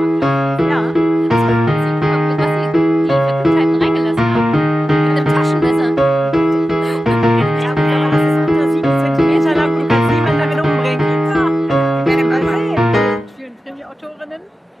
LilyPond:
\new Staff \with { instrumentName = "Grand piano" } { \time 4/4 \key cis \dorian \tempo 4 = 167 <e e' gis'>8 <cis cis' cis''>4 <e e' gis'>4 <e e' gis'>4 <ais, ais ais'>8 | <ais, ais ais'>8 <dis dis' gis'>4 <dis dis' gis'>4 <dis dis' gis'>4 <e e' gis'>8~ | <e e' gis'>8 <cis cis' cis''>4 <e e' gis'>4 <e e' gis'>4 <ais, ais ais'>8 | <ais, ais ais'>8 <dis dis' gis'>4 <dis dis' gis'>4 <dis dis' gis'>4 <e e' gis'>8~ |
<e e' gis'>8 <cis cis' cis''>4 <e e' gis'>4 <e e' gis'>4 <ais, ais ais'>8 | <ais, ais ais'>8 <dis dis' gis'>4 <dis dis' gis'>4 <dis dis' gis'>4 <e e' gis'>8~ | <e e' gis'>8 <cis cis' cis''>4 <e e' gis'>4 <e e' gis'>4 <ais, ais ais'>8 | <ais, ais ais'>8 <dis dis' gis'>4 <dis dis' gis'>4 <dis dis' gis'>4 <e e' gis'>8~ |
<e e' gis'>8 <cis cis' cis''>4 <e e' gis'>4 <e e' gis'>4 <ais, ais ais'>8 | <gis dis' gis' ais' b' dis''>8 r2. r8 | }